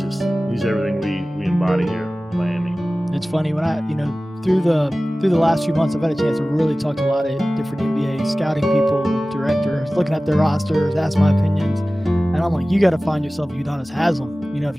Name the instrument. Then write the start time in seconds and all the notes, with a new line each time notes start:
nylon-string guitar
Already playing: C#3 G3 E5
0.20 G3 E4 D5
0.61 G3 C#5
1.02 D3 C5
1.45 F3
1.67 A#4
1.82 A#4
1.87 A2 A4
2.32 F3
2.77 F3 D4
3.21 F3
3.65 A2
4.05 A3
4.48 D3 A4
4.91 A3 E5
5.34 A3 F4 D5
5.42 C5
5.47 D5
5.75 A3 C5
6.18 A3 F4 A#4
6.59 A3 A4
6.97 C#3 C#5
7.39 A3 F5
7.78 A3 G4 E5
8.19 A3 D5
8.62 A3 G4 C#5
9.05 A3 A4
9.49 D3 D5
9.91 A3
10.32 G2 C5
10.74 G3 A#4
11.15 G2 A4
11.60 A3 E4
12.05 F2 F4
12.54 A3
13.01 A3 D4
13.49 A3
13.96 A3 D4
14.42 A3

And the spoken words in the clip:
just he's everything we we embody here in Miami. It's funny when I, you know, through the through the last few months, I've had a chance to really talk to a lot of different NBA scouting people, directors, mm-hmm. looking at their rosters, ask my opinions. And I'm like, you got to find yourself Udonis Haslem. You know, if